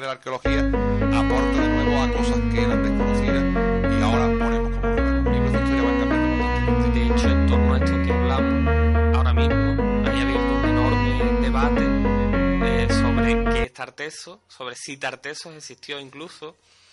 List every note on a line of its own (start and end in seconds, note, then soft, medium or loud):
0.45 2.69 G#1 medium
0.45 0.63 C#4 medium
0.73 1.04 G#3 medium
0.73 0.91 B3 medium
1.01 1.19 C#4 medium
1.01 1.62 C#4 medium
1.30 1.47 B3 medium
1.58 2.18 B3 medium
1.58 1.76 D#4 medium
1.86 2.04 B3 medium
2.15 2.74 A#3 medium
2.15 2.32 B3 medium
2.57 2.66 B3 medium
2.71 4.95 F#1 medium
2.71 3.30 G#3 medium
2.71 2.89 C#4 medium
3.00 3.17 B3 medium
3.28 3.87 F#3 medium
3.28 3.45 C#4 medium
3.55 3.73 A#3 medium
3.84 4.70 A#3 medium
3.84 4.02 C#4 medium
4.13 4.30 A#3 medium
4.40 4.58 A#3 medium
4.83 4.92 A#3 medium
4.97 7.21 B1 medium
4.97 5.15 C#4 medium
5.26 5.57 G#3 medium
5.26 5.44 B3 medium
5.54 5.72 C#4 medium
5.54 6.13 C#4 medium
5.83 6.00 B3 medium
6.11 6.69 B3 medium
6.11 6.28 D#4 medium
6.40 6.57 B3 medium
6.67 7.26 A#3 medium
6.67 6.85 B3 medium
7.10 7.19 B3 medium
7.24 9.48 D#2 medium
7.24 7.81 G#3 medium
7.24 7.42 C#4 medium
7.53 7.70 B3 medium
7.81 8.40 F#3 medium
7.81 7.99 C#4 medium
8.10 8.27 B3 medium
8.38 9.23 A#3 medium
8.38 8.56 C#4 medium
8.66 8.84 A#3 medium
8.95 9.12 A#3 medium
9.37 9.45 A#3 medium
9.50 11.75 G#1 medium
9.50 9.68 C#4 medium
9.78 10.10 G#3 medium
9.78 9.96 B3 medium
10.06 10.24 C#4 medium
10.06 10.66 C#4 medium
10.35 10.53 B3 medium
10.63 11.23 B3 medium
10.63 10.81 D#4 medium
10.92 11.09 B3 medium
11.20 11.80 A#3 medium
11.20 11.38 B3 medium
11.62 11.71 B3 medium
11.76 13.64 F#1 medium
11.76 12.35 G#3 medium
11.76 11.94 C#4 medium
12.05 12.22 B3 medium
12.33 12.90 F#3 medium
12.33 12.51 C#4 medium
12.61 12.79 A#3 medium
12.90 13.64 A#3 medium
12.90 13.07 C#4 medium
13.17 13.35 A#3 medium
13.46 13.64 A#3 medium